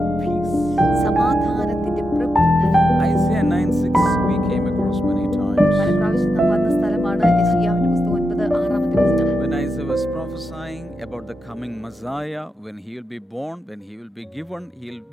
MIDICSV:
0, 0, Header, 1, 2, 480
1, 0, Start_track
1, 0, Key_signature, 0, "major"
1, 0, Tempo, 792602
1, 1441, Time_signature, 4, 2, 24, 8
1, 1920, Tempo, 815217
1, 4320, Tempo, 852273
1, 4800, Tempo, 914634
1, 6996, End_track
2, 0, Start_track
2, 0, Title_t, "Grand piano"
2, 0, Program_c, 0, 0
2, 0, Control_c, 0, 64, 127
2, 0, Note_on_c, 0, 29, 39
2, 0, Note_on_c, 0, 56, 33
2, 0, Note_on_c, 0, 62, 34
2, 0, Note_on_c, 0, 77, 64
2, 95, Note_off_c, 0, 62, 0
2, 156, Note_on_c, 0, 65, 35
2, 256, Note_off_c, 0, 56, 0
2, 323, Note_on_c, 0, 62, 34
2, 415, Note_off_c, 0, 65, 0
2, 452, Note_off_c, 0, 29, 0
2, 471, Note_off_c, 0, 77, 0
2, 472, Note_on_c, 0, 79, 71
2, 487, Note_on_c, 0, 36, 37
2, 579, Note_off_c, 0, 62, 0
2, 635, Note_on_c, 0, 56, 34
2, 702, Note_on_c, 0, 80, 67
2, 718, Note_off_c, 0, 79, 0
2, 741, Note_off_c, 0, 36, 0
2, 791, Note_on_c, 0, 62, 29
2, 897, Note_off_c, 0, 56, 0
2, 959, Note_on_c, 0, 56, 37
2, 1056, Note_off_c, 0, 62, 0
2, 1124, Note_on_c, 0, 65, 33
2, 1218, Note_off_c, 0, 56, 0
2, 1282, Note_on_c, 0, 62, 34
2, 1378, Note_off_c, 0, 65, 0
2, 1427, Note_on_c, 0, 81, 74
2, 1431, Note_off_c, 0, 80, 0
2, 1438, Note_on_c, 0, 28, 42
2, 1440, Note_off_c, 0, 62, 0
2, 1451, Control_c, 0, 64, 0
2, 1556, Control_c, 0, 64, 127
2, 1595, Note_on_c, 0, 55, 33
2, 1661, Note_on_c, 0, 79, 75
2, 1672, Note_off_c, 0, 81, 0
2, 1752, Note_on_c, 0, 59, 36
2, 1854, Note_off_c, 0, 55, 0
2, 1908, Note_on_c, 0, 55, 36
2, 2013, Note_off_c, 0, 59, 0
2, 2068, Note_on_c, 0, 62, 37
2, 2168, Note_off_c, 0, 55, 0
2, 2222, Note_on_c, 0, 59, 33
2, 2328, Note_off_c, 0, 62, 0
2, 2373, Note_off_c, 0, 28, 0
2, 2377, Note_on_c, 0, 83, 76
2, 2379, Note_off_c, 0, 79, 0
2, 2386, Note_on_c, 0, 35, 38
2, 2388, Note_on_c, 0, 79, 30
2, 2422, Note_on_c, 0, 86, 30
2, 2443, Note_on_c, 0, 91, 28
2, 2485, Note_off_c, 0, 59, 0
2, 2548, Note_on_c, 0, 55, 34
2, 2649, Note_off_c, 0, 35, 0
2, 2707, Note_on_c, 0, 59, 33
2, 2812, Note_off_c, 0, 55, 0
2, 2870, Note_on_c, 0, 55, 36
2, 2972, Note_off_c, 0, 59, 0
2, 3019, Note_on_c, 0, 62, 37
2, 3112, Note_off_c, 0, 83, 0
2, 3132, Note_off_c, 0, 55, 0
2, 3184, Note_on_c, 0, 59, 33
2, 3284, Note_off_c, 0, 62, 0
2, 3331, Note_off_c, 0, 79, 0
2, 3336, Note_on_c, 0, 74, 75
2, 3348, Note_off_c, 0, 86, 0
2, 3348, Note_on_c, 0, 31, 42
2, 3351, Note_off_c, 0, 59, 0
2, 3359, Note_off_c, 0, 91, 0
2, 3368, Control_c, 0, 64, 0
2, 3453, Control_c, 0, 64, 127
2, 3507, Note_on_c, 0, 53, 33
2, 3668, Note_on_c, 0, 59, 32
2, 3768, Note_off_c, 0, 53, 0
2, 3814, Note_on_c, 0, 76, 66
2, 3826, Note_off_c, 0, 74, 0
2, 3826, Note_on_c, 0, 53, 34
2, 3929, Note_off_c, 0, 59, 0
2, 3992, Note_on_c, 0, 62, 31
2, 4089, Note_off_c, 0, 53, 0
2, 4155, Note_on_c, 0, 59, 32
2, 4254, Note_off_c, 0, 62, 0
2, 4293, Note_off_c, 0, 31, 0
2, 4308, Note_on_c, 0, 77, 72
2, 4311, Note_off_c, 0, 76, 0
2, 4313, Note_on_c, 0, 34, 43
2, 4320, Note_off_c, 0, 59, 0
2, 4334, Control_c, 0, 64, 0
2, 4426, Control_c, 0, 64, 127
2, 4479, Note_on_c, 0, 53, 28
2, 4637, Note_on_c, 0, 60, 28
2, 4736, Note_off_c, 0, 53, 0
2, 4803, Note_on_c, 0, 53, 29
2, 4894, Note_off_c, 0, 60, 0
2, 4945, Note_on_c, 0, 62, 31
2, 5013, Note_on_c, 0, 74, 58
2, 5030, Note_off_c, 0, 77, 0
2, 5052, Note_off_c, 0, 53, 0
2, 5113, Note_on_c, 0, 60, 28
2, 5208, Note_off_c, 0, 62, 0
2, 5242, Note_on_c, 0, 36, 35
2, 5247, Note_on_c, 0, 52, 25
2, 5250, Note_off_c, 0, 74, 0
2, 5254, Note_on_c, 0, 55, 25
2, 5255, Note_off_c, 0, 34, 0
2, 5258, Note_on_c, 0, 74, 65
2, 5260, Note_on_c, 0, 59, 25
2, 5264, Note_on_c, 0, 67, 24
2, 5278, Note_off_c, 0, 60, 0
2, 5290, Control_c, 0, 64, 0
2, 5393, Control_c, 0, 64, 127
2, 5741, Note_on_c, 0, 72, 45
2, 5762, Note_off_c, 0, 74, 0
2, 6948, Note_off_c, 0, 72, 0
2, 6996, Note_off_c, 0, 36, 0
2, 6996, Note_off_c, 0, 52, 0
2, 6996, Note_off_c, 0, 55, 0
2, 6996, Note_off_c, 0, 59, 0
2, 6996, Note_off_c, 0, 67, 0
2, 6996, End_track
0, 0, End_of_file